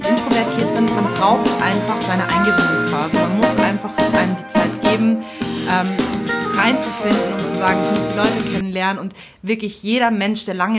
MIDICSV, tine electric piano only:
0, 0, Header, 1, 2, 480
1, 0, Start_track
1, 0, Tempo, 567108
1, 750, Time_signature, 4, 2, 24, 8
1, 7285, End_track
2, 0, Start_track
2, 0, Title_t, "Tine electric piano"
2, 0, Program_c, 0, 4
2, 391, Note_on_c, 0, 65, 67
2, 392, Note_on_c, 0, 69, 73
2, 393, Note_on_c, 0, 50, 68
2, 393, Note_on_c, 0, 55, 62
2, 396, Note_on_c, 0, 60, 63
2, 500, Note_on_c, 0, 58, 67
2, 501, Note_on_c, 0, 53, 71
2, 502, Note_on_c, 0, 48, 78
2, 504, Note_on_c, 0, 68, 81
2, 506, Note_off_c, 0, 65, 0
2, 506, Note_off_c, 0, 69, 0
2, 506, Note_on_c, 0, 63, 71
2, 507, Note_off_c, 0, 50, 0
2, 507, Note_off_c, 0, 55, 0
2, 509, Note_off_c, 0, 60, 0
2, 985, Note_off_c, 0, 53, 0
2, 985, Note_off_c, 0, 58, 0
2, 986, Note_off_c, 0, 48, 0
2, 987, Note_off_c, 0, 68, 0
2, 988, Note_off_c, 0, 63, 0
2, 1109, Note_on_c, 0, 53, 69
2, 1116, Note_on_c, 0, 58, 66
2, 1116, Note_on_c, 0, 68, 80
2, 1118, Note_on_c, 0, 48, 70
2, 1118, Note_on_c, 0, 63, 68
2, 1705, Note_off_c, 0, 53, 0
2, 1708, Note_off_c, 0, 58, 0
2, 1708, Note_off_c, 0, 68, 0
2, 1710, Note_off_c, 0, 48, 0
2, 1710, Note_off_c, 0, 63, 0
2, 2302, Note_on_c, 0, 63, 61
2, 2303, Note_on_c, 0, 48, 67
2, 2304, Note_on_c, 0, 58, 61
2, 2306, Note_on_c, 0, 53, 64
2, 2306, Note_on_c, 0, 68, 77
2, 2534, Note_off_c, 0, 48, 0
2, 2534, Note_off_c, 0, 58, 0
2, 2534, Note_off_c, 0, 63, 0
2, 2535, Note_off_c, 0, 68, 0
2, 2536, Note_off_c, 0, 53, 0
2, 2643, Note_on_c, 0, 63, 99
2, 2648, Note_on_c, 0, 58, 94
2, 2649, Note_on_c, 0, 56, 94
2, 2736, Note_off_c, 0, 63, 0
2, 2738, Note_off_c, 0, 58, 0
2, 2739, Note_off_c, 0, 56, 0
2, 2890, Note_on_c, 0, 58, 96
2, 2895, Note_on_c, 0, 56, 87
2, 2898, Note_on_c, 0, 63, 89
2, 2980, Note_off_c, 0, 58, 0
2, 2982, Note_off_c, 0, 56, 0
2, 2984, Note_off_c, 0, 63, 0
2, 3023, Note_on_c, 0, 63, 99
2, 3024, Note_on_c, 0, 56, 105
2, 3028, Note_on_c, 0, 58, 98
2, 3100, Note_off_c, 0, 56, 0
2, 3100, Note_off_c, 0, 63, 0
2, 3102, Note_off_c, 0, 58, 0
2, 3371, Note_on_c, 0, 63, 103
2, 3372, Note_on_c, 0, 56, 100
2, 3373, Note_on_c, 0, 58, 100
2, 3460, Note_off_c, 0, 63, 0
2, 3461, Note_off_c, 0, 56, 0
2, 3461, Note_off_c, 0, 58, 0
2, 3493, Note_on_c, 0, 56, 96
2, 3496, Note_on_c, 0, 58, 96
2, 3496, Note_on_c, 0, 63, 98
2, 3574, Note_off_c, 0, 56, 0
2, 3576, Note_off_c, 0, 58, 0
2, 3576, Note_off_c, 0, 63, 0
2, 3856, Note_on_c, 0, 58, 95
2, 3858, Note_on_c, 0, 56, 98
2, 3860, Note_on_c, 0, 63, 101
2, 3943, Note_off_c, 0, 58, 0
2, 3944, Note_off_c, 0, 56, 0
2, 3945, Note_off_c, 0, 63, 0
2, 4091, Note_on_c, 0, 63, 93
2, 4095, Note_on_c, 0, 58, 97
2, 4098, Note_on_c, 0, 56, 103
2, 4179, Note_off_c, 0, 63, 0
2, 4182, Note_off_c, 0, 58, 0
2, 4184, Note_off_c, 0, 56, 0
2, 4573, Note_on_c, 0, 53, 74
2, 4574, Note_on_c, 0, 63, 78
2, 4575, Note_on_c, 0, 58, 77
2, 4575, Note_on_c, 0, 67, 87
2, 4576, Note_on_c, 0, 48, 86
2, 4884, Note_off_c, 0, 53, 0
2, 4885, Note_off_c, 0, 48, 0
2, 4885, Note_off_c, 0, 58, 0
2, 4885, Note_off_c, 0, 63, 0
2, 4885, Note_off_c, 0, 67, 0
2, 5066, Note_on_c, 0, 48, 68
2, 5066, Note_on_c, 0, 63, 66
2, 5067, Note_on_c, 0, 53, 62
2, 5067, Note_on_c, 0, 58, 68
2, 5067, Note_on_c, 0, 67, 76
2, 5675, Note_off_c, 0, 48, 0
2, 5675, Note_off_c, 0, 53, 0
2, 5675, Note_off_c, 0, 58, 0
2, 5675, Note_off_c, 0, 63, 0
2, 5675, Note_off_c, 0, 67, 0
2, 6266, Note_on_c, 0, 58, 60
2, 6267, Note_on_c, 0, 48, 74
2, 6267, Note_on_c, 0, 53, 59
2, 6269, Note_on_c, 0, 63, 66
2, 6270, Note_on_c, 0, 67, 81
2, 6422, Note_off_c, 0, 58, 0
2, 6423, Note_off_c, 0, 48, 0
2, 6423, Note_off_c, 0, 53, 0
2, 6424, Note_off_c, 0, 63, 0
2, 6425, Note_off_c, 0, 67, 0
2, 6506, Note_on_c, 0, 53, 65
2, 6507, Note_on_c, 0, 48, 68
2, 6510, Note_on_c, 0, 58, 64
2, 6511, Note_on_c, 0, 63, 69
2, 6512, Note_on_c, 0, 67, 78
2, 6810, Note_off_c, 0, 53, 0
2, 6811, Note_off_c, 0, 48, 0
2, 6812, Note_off_c, 0, 58, 0
2, 6813, Note_off_c, 0, 63, 0
2, 6813, Note_off_c, 0, 67, 0
2, 6986, Note_on_c, 0, 48, 78
2, 6986, Note_on_c, 0, 53, 67
2, 6987, Note_on_c, 0, 63, 66
2, 6988, Note_on_c, 0, 58, 69
2, 6991, Note_on_c, 0, 67, 77
2, 7285, Note_off_c, 0, 48, 0
2, 7285, Note_off_c, 0, 53, 0
2, 7285, Note_off_c, 0, 58, 0
2, 7285, Note_off_c, 0, 63, 0
2, 7285, Note_off_c, 0, 67, 0
2, 7285, End_track
0, 0, End_of_file